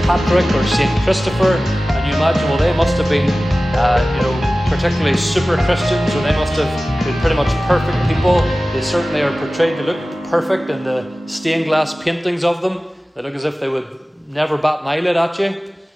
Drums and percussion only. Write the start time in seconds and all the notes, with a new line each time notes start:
0.04 kick, snare, clap
0.16 snare
0.27 snare
0.39 snare
0.50 snare, clap
0.61 snare
0.73 snare
0.85 snare
0.96 kick, closed hi-hat
1.20 closed hi-hat
1.43 snare, closed hi-hat
1.66 closed hi-hat
1.89 kick, closed hi-hat
2.12 closed hi-hat
2.35 snare, closed hi-hat
2.59 kick, closed hi-hat
2.82 kick, closed hi-hat
3.05 closed hi-hat
3.28 snare, closed hi-hat
3.51 kick, closed hi-hat
3.74 kick, closed hi-hat
3.97 kick, closed hi-hat
4.21 snare, closed hi-hat
4.44 kick, closed hi-hat
4.67 kick, closed hi-hat
4.91 closed hi-hat
5.14 snare, closed hi-hat
5.37 closed hi-hat
5.60 kick, closed hi-hat
5.84 closed hi-hat
6.07 snare, closed hi-hat
6.30 kick, closed hi-hat
6.54 closed hi-hat
6.77 closed hi-hat
7.01 snare, closed hi-hat
7.23 kick, closed hi-hat
7.47 kick, snare
7.70 high tom
7.93 mid tom
8.04 mid tom
8.15 floor tom
8.27 floor tom
8.39 kick, ride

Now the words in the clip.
Patrick or St. Christopher, and you imagine, well, they must have been, uh, you know, particularly super Christians, or they must have been pretty much perfect people. They certainly are portrayed to look perfect in the stained glass paintings of them. They look as if they would never bat an eyelid at you.